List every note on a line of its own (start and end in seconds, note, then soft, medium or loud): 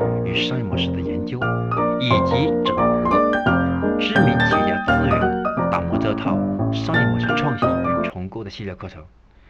0.00 0.31 A#1 medium
0.00 0.30 A#2 medium
0.00 1.24 F4 soft
0.00 1.08 A#4 medium
0.35 0.55 F3 soft
0.35 0.55 A#3 soft
0.35 0.55 D4 soft
0.72 1.01 F1 medium
0.72 1.01 F2 medium
1.05 1.24 F3 soft
1.05 1.25 A#3 soft
1.05 1.25 D4 soft
1.41 1.70 A#1 medium
1.41 1.70 A#2 medium
1.41 1.68 F5 medium
1.41 1.68 D6 medium
1.41 1.65 F6 medium
1.71 1.76 D#6 medium
1.76 1.95 F3 soft
1.76 1.95 A#3 soft
1.76 1.96 D4 soft
1.76 2.09 D5 medium
1.76 2.09 A#5 medium
1.76 2.05 D6 medium
2.11 2.40 F1 medium
2.11 2.40 F2 medium
2.11 2.32 C5 medium
2.11 2.29 C6 medium
2.31 2.64 A#4 medium
2.31 2.64 F5 medium
2.31 2.61 A#5 medium
2.45 2.64 F3 medium
2.45 2.64 A#3 soft
2.45 2.65 D4 soft
2.66 2.78 C5 medium
2.66 2.77 C6 medium
2.77 3.08 A#1 medium
2.77 3.07 A#2 medium
2.77 3.05 D5 medium
2.77 3.05 A#5 medium
2.77 3.02 D6 medium
3.05 3.13 C6 medium
3.10 3.30 G#3 soft
3.10 3.31 A#3 soft
3.10 3.31 D4 medium
3.10 3.33 D5 medium
3.10 3.31 D6 loud
3.33 3.47 G5 medium
3.33 3.45 G6 medium
3.46 3.76 F1 medium
3.46 3.77 F2 medium
3.46 4.13 F5 medium
3.46 4.13 D6 medium
3.46 4.06 F6 medium
3.82 4.01 G#3 medium
3.82 4.02 A#3 medium
3.82 4.02 D4 medium
4.15 4.45 D#1 medium
4.15 4.45 D#2 medium
4.15 4.37 G5 medium
4.15 4.35 G6 loud
4.40 4.52 A5 medium
4.40 4.50 A6 loud
4.51 4.70 G3 soft
4.51 4.70 A#3 soft
4.51 4.71 D#4 medium
4.51 4.85 G5 medium
4.51 4.85 D#6 medium
4.51 4.81 G6 loud
4.87 5.16 D#1 medium
4.87 5.17 D#2 medium
4.87 5.08 F5 medium
4.87 5.06 F6 loud
5.11 5.22 D#5 medium
5.11 5.21 D#6 medium
5.21 5.40 F#3 soft
5.21 5.41 A#3 soft
5.21 5.40 F#4 soft
5.21 5.42 F#5 medium
5.21 5.40 F#6 medium
5.45 5.56 D#5 medium
5.45 5.55 D#6 medium
5.57 5.86 F1 medium
5.57 5.86 F2 medium
5.57 6.57 D5 medium
5.57 6.57 A#5 medium
5.57 6.45 D6 medium
5.92 6.17 A1 medium
5.92 6.17 A2 medium
6.25 6.51 G1 medium
6.25 6.51 G2 medium
6.59 6.85 A1 medium
6.59 6.85 A2 medium
6.93 7.23 A#1 medium
6.93 7.23 A#2 medium
6.93 7.21 A5 medium
6.93 7.22 F6 medium
6.93 7.18 A6 loud
7.24 7.30 G6 medium
7.28 7.48 D3 soft
7.28 7.48 A#3 soft
7.28 7.48 F4 medium
7.28 7.62 F5 medium
7.28 7.62 D6 medium
7.28 7.58 F6 medium
7.62 7.92 F1 medium
7.62 7.93 F2 medium
7.62 7.84 D#5 medium
7.62 7.82 D#6 medium
7.84 8.10 D5 medium
7.84 8.10 D6 medium
7.96 8.10 F3 soft
7.96 8.10 A3 medium
7.96 8.10 F4 medium